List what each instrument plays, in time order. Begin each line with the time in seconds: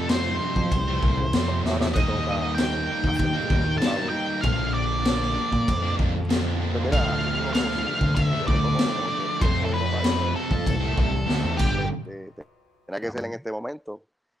Already playing: picked electric bass F2, distorted electric guitar C4
0.08 distorted electric guitar F2 C3 F3 A3 C4, lead electric guitar C5, snare, crash
0.40 distorted electric guitar C3 F3 A3 C4
0.56 picked electric bass F3, muted distorted electric guitar stroke, kick
0.71 picked electric bass C2, kick, crash
0.88 distorted electric guitar F3 A3 C4
1.03 picked electric bass C2, distorted electric guitar C3 F3 A3 C4, kick
1.19 muted distorted electric guitar stroke
1.33 picked electric bass F2, distorted electric guitar F2 C3 F3 A3 C4, snare, crash
1.49 distorted electric guitar F3 A3 C4
1.64 picked electric bass E2, distorted electric guitar C3 F3 A3 C4, snare
1.81 snare
1.94 picked electric bass D#2, distorted electric guitar D#3, lead electric guitar D#5, kick, crash
1.98 distorted electric guitar G3 A#3 D#4
2.42 distorted electric guitar G3 A#3 D#4
2.55 distorted electric guitar D#3 G3, lead electric guitar G5, snare, crash
2.59 distorted electric guitar A#3 D#4
2.87 distorted electric guitar D#3 G3 A#3 D#4
3.03 picked electric bass D#2, muted distorted electric guitar stroke, kick
3.17 picked electric bass D#2, lead electric guitar G5, kick, crash
3.33 distorted electric guitar G3 A#3 D#4
3.49 picked electric bass D#2, distorted electric guitar D#3 G3 A#3 D#4, kick
3.64 muted distorted electric guitar stroke
3.78 distorted electric guitar D#3 G3 A#3, lead electric guitar A5, crash
3.82 distorted electric guitar D#4, snare
3.96 distorted electric guitar G3 A#3 D#4
4.09 distorted electric guitar D#3 G3 A#3 D#4, lead electric guitar G5
4.41 picked electric bass A#1, distorted electric guitar A#2 D3 F3 A#3, lead electric guitar F5, kick, crash
4.45 distorted electric guitar D4
4.74 lead electric guitar D5
4.89 distorted electric guitar F3 A#3 D4
5.04 distorted electric guitar A#2 D3 F3 A#3 D4, snare, crash
5.22 snare
5.35 distorted electric guitar D3 F3 A#3 D4
5.51 picked electric bass A#2, muted distorted electric guitar stroke, kick
5.68 picked electric bass F2, kick, crash
5.82 distorted electric guitar F3 A#3 D4
5.97 picked electric bass F2, distorted electric guitar D3 F3 A#3 D4, kick
6.14 muted distorted electric guitar stroke
6.29 distorted electric guitar A#2 D3 F3 A#3 D4, snare, crash
6.45 distorted electric guitar F3 A#3 D4
6.59 distorted electric guitar D3 F3 A#3 D4
6.92 picked electric bass D2, distorted electric guitar D3 F3 A3 D4, lead electric guitar F5, kick, crash
7.38 distorted electric guitar F3 A3 D4
7.53 distorted electric guitar D3 F3 A3 D4, lead electric guitar F5, snare, crash
7.71 snare
7.84 distorted electric guitar D3 F3 A3 D4
8.00 picked electric bass D2, muted distorted electric guitar stroke, kick
8.15 picked electric bass D2, lead electric guitar E5, kick, crash
8.31 distorted electric guitar F3 A3 D4
8.46 picked electric bass D2, distorted electric guitar D3 F3 A3 D4, lead electric guitar D5, kick
8.63 muted distorted electric guitar stroke
8.78 distorted electric guitar D3 F3 A3 D4, snare, crash
8.93 distorted electric guitar F3 A3 D4
9.09 distorted electric guitar D3 F3 A3 D4
9.39 distorted electric guitar F2 C3 F3 A3 C4, picked electric bass F2, lead electric guitar C5, kick, crash
9.65 lead electric guitar A4
9.74 lead electric guitar B4
9.86 distorted electric guitar F3 A3 C4
10.03 distorted electric guitar F2 C3 F3 A3 C4, snare, crash
10.33 distorted electric guitar C3 F3 A3 C4, lead electric guitar A4
10.50 picked electric bass F3, muted distorted electric guitar stroke, kick
10.66 picked electric bass C2, kick, crash
10.80 distorted electric guitar F3 A3 C4
10.96 picked electric bass C2, distorted electric guitar C3 F3 A3 C4, kick
11.12 muted distorted electric guitar stroke
11.26 picked electric bass D2, distorted electric guitar F2 C3 F3 A3 C4, snare
11.42 picked electric bass E2, distorted electric guitar F3 A3 C4
11.57 picked electric bass G1, distorted electric guitar G2 D3 G3, lead electric guitar G4, kick, crash